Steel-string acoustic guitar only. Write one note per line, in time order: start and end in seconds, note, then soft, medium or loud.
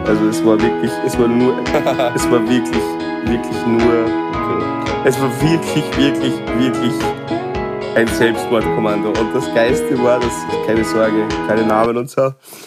0.00 0.31 B3 medium
0.00 0.11 C#4 medium
0.00 0.11 F#4 medium
0.06 2.18 E3 medium
0.32 1.12 B3 medium
0.59 1.39 G#4 medium
0.86 1.66 D#4 medium
1.13 2.45 B3 medium
1.39 1.92 G#4 medium
1.93 2.72 G#4 medium
2.18 4.36 E3 medium
2.46 3.25 B3 medium
2.72 3.54 G#4 medium
3.00 3.80 D#4 medium
3.26 4.39 B3 medium
3.54 4.06 G#4 medium
4.07 4.88 G#4 medium
4.33 6.47 A#2 medium
4.60 6.73 C#4 medium
4.88 5.66 A#4 medium
5.14 5.95 G#4 medium
5.41 7.54 G#3 medium
5.67 6.20 A#4 medium
5.95 7.27 G#4 medium
6.21 6.99 A#4 medium
6.48 8.62 A#2 medium
6.75 8.68 C#4 medium
7.01 7.80 A#4 medium
7.27 8.06 G#4 medium
7.54 8.60 G#3 medium
7.82 8.33 A#4 medium
8.07 9.15 G#4 medium
8.34 8.67 A#4 medium
8.60 10.75 E3 medium
8.87 9.68 B3 medium
9.15 9.94 G#4 medium
9.42 10.21 D#4 medium
9.68 11.02 B3 medium
9.95 10.47 G#4 medium
10.22 11.55 D#4 medium
10.49 11.28 G#4 medium
10.75 11.86 E3 medium
11.02 11.83 B3 medium
11.30 11.86 G#4 medium
11.56 11.86 D#4 medium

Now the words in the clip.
Also es war wirklich, es war nur, es war wirklich wirklich nur. Okay. Es war wirklich, wirklich, wirklich ein Selbstmordkommando. Und das Geiste war, das ist keine Sorge, keine Namen und so,